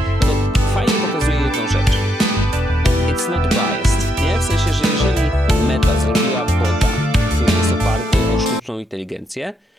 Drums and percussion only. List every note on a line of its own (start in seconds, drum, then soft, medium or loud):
0.22 kick loud
0.22 closed hi-hat medium
0.55 kick medium
0.55 closed hi-hat medium
0.87 snare loud
0.87 closed hi-hat medium
1.21 closed hi-hat medium
1.54 closed hi-hat medium
1.87 kick medium
1.87 closed hi-hat medium
2.20 snare loud
2.20 closed hi-hat medium
2.53 closed hi-hat medium
2.86 kick loud
2.86 closed hi-hat medium
3.18 closed hi-hat medium
3.51 snare loud
3.51 closed hi-hat medium
3.84 kick medium
3.84 closed hi-hat medium
4.01 closed hi-hat soft
4.17 closed hi-hat medium
4.50 closed hi-hat medium
4.67 closed hi-hat medium
4.83 snare loud
4.83 closed hi-hat medium
5.16 closed hi-hat medium
5.49 kick loud
5.49 closed hi-hat medium
5.83 kick medium
5.83 closed hi-hat medium
6.15 snare loud
6.15 closed hi-hat medium
6.48 closed hi-hat medium
6.65 closed hi-hat soft
6.81 kick medium
6.81 closed hi-hat medium
7.14 kick medium
7.14 closed hi-hat medium
7.31 closed hi-hat medium
7.48 snare loud
7.48 closed hi-hat medium
7.80 open hi-hat medium
8.13 kick loud
8.13 closed hi-hat medium
8.13 tambourine soft
8.46 closed hi-hat medium
8.46 tambourine soft